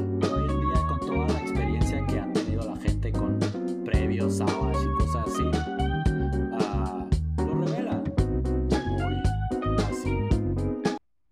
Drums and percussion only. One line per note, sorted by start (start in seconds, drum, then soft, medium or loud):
0.22 snare loud
0.22 closed hi-hat medium
0.49 closed hi-hat medium
0.75 kick medium
0.75 closed hi-hat medium
1.01 closed hi-hat medium
1.28 snare loud
1.28 closed hi-hat medium
1.55 closed hi-hat medium
1.81 kick loud
1.81 closed hi-hat medium
2.08 closed hi-hat medium
2.35 snare loud
2.35 closed hi-hat medium
2.61 closed hi-hat medium
2.88 kick medium
2.88 closed hi-hat medium
3.14 closed hi-hat medium
3.41 snare loud
3.41 closed hi-hat medium
3.68 closed hi-hat medium
3.94 kick loud
3.94 closed hi-hat medium
4.20 closed hi-hat medium
4.47 snare loud
4.47 closed hi-hat medium
4.74 closed hi-hat medium
5.00 kick medium
5.00 closed hi-hat medium
5.26 closed hi-hat medium
5.53 snare medium
5.53 closed hi-hat medium
5.79 closed hi-hat medium
6.05 kick loud
6.05 closed hi-hat medium
6.32 closed hi-hat soft
6.59 snare loud
6.59 closed hi-hat medium
6.86 closed hi-hat medium
7.12 kick medium
7.12 closed hi-hat medium
7.38 closed hi-hat medium
7.66 snare medium
7.92 mid tom medium
8.05 floor tom medium
8.18 kick loud
8.18 closed hi-hat medium
8.45 closed hi-hat medium
8.71 snare loud
8.71 closed hi-hat medium
8.98 closed hi-hat medium
9.25 kick medium
9.25 closed hi-hat medium
9.51 closed hi-hat medium
9.78 snare loud
9.78 closed hi-hat medium
10.05 closed hi-hat medium
10.31 kick loud
10.31 closed hi-hat medium
10.58 closed hi-hat medium
10.85 snare loud
10.85 closed hi-hat medium